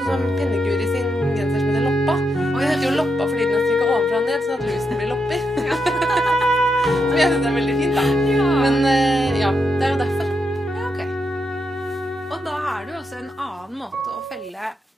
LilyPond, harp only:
\new Staff \with { instrumentName = "Harp" } { \time 4/4 \key fis \major \tempo 4 = 51 << { r1 | r1 | r2. r8 <cis'' cis'''>8 | } \\ { <fis, cis'>4 cis4 <fis cis' fis'>2 | b,,4 <dis' gis'>4 <cis, fis cis' fis'>4 <cis, gis cis' eis'>4 | <fis, ais cis' fis'>1 | } >> }